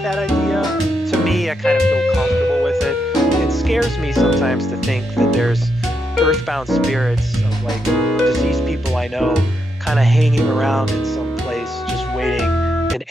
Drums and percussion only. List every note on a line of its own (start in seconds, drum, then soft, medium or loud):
0.12 ride soft
0.28 kick soft
0.28 ride medium
0.62 snare medium
0.79 kick soft
0.79 hi-hat pedal medium
0.79 ride medium
1.13 ride medium
1.29 kick soft
1.80 kick soft
1.80 hi-hat pedal medium
1.80 ride medium
2.14 kick medium
2.14 crash medium
2.81 kick soft
2.81 hi-hat pedal medium
2.81 ride medium
3.14 snare soft
3.14 ride soft
3.31 kick soft
3.31 snare soft
3.31 ride medium
3.65 kick medium
3.81 kick soft
3.81 hi-hat pedal medium
3.81 ride medium
4.15 ride soft
4.32 kick soft
4.32 ride medium
4.83 kick soft
4.83 hi-hat pedal medium
4.83 ride medium
5.33 kick soft
5.33 ride medium
5.83 kick soft
5.83 hi-hat pedal medium
5.83 ride medium
6.18 ride soft
6.33 kick soft
6.33 ride medium
6.84 kick soft
6.84 hi-hat pedal medium
6.84 ride medium
7.17 kick medium
7.17 ride soft
7.34 kick soft
7.34 ride medium
7.50 snare soft
7.68 snare soft
7.84 kick soft
7.84 hi-hat pedal medium
7.84 ride medium
8.19 ride soft
8.34 kick soft
8.34 ride medium
8.85 kick soft
8.85 hi-hat pedal medium
8.85 ride medium
9.36 kick soft
9.36 ride medium
9.86 kick soft
9.86 hi-hat pedal soft
9.86 ride medium
10.21 ride soft
10.37 kick soft
10.37 ride medium
10.87 kick soft
10.87 hi-hat pedal medium
10.87 ride medium
11.38 kick soft
11.38 ride medium
11.88 kick soft
11.88 hi-hat pedal medium
11.88 ride medium
12.39 kick soft
12.39 ride medium
12.89 kick soft
12.89 hi-hat pedal soft
12.89 ride medium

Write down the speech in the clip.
that idea. To me, I kind of feel comfortable with it. It scares me sometimes to think that there's earthbound spirits of like deceased people I know kind of hanging around in some place just waiting and